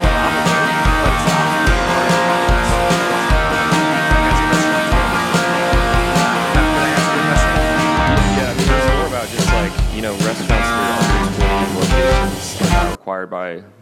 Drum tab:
CC |----------------|x---------------|----------------|----------------|
HH |o-o-o-o-o-o-o-o-|--o-o-o-o-o-o-o-|o-o-o-o-o-o-o-o-|o-o-o-o-o-o-o-o-|
SD |----o-------oo--|--o-o-------oo--|--o-o-------o---|--o-o-------o---|
T2 |----------------|----------------|----------------|----------------|
FT |----------------|----------------|----------------|----------------|
BD |o-------o-o-----|o-------o-o-----|o-------o-o-----|o-------o-o-----|

CC |----------------|x---------------|----------------|----------------|
HH |o-o-o-o-o-o-----|--o-o-o-o-o-o-o-|o-o-o-o-o-o-o-o-|o-o-o-o-o-o-o-o-|
SD |--o-o-------o---|----o-------o---|----o-------o--o|----o-------o---|
T2 |--------------o-|----------------|----------------|----------------|
FT |---------------o|----------------|----------------|----------------|
BD |o-------o-o-----|o----o-o-----o--|o------o-----o--|o----o-o-----o--|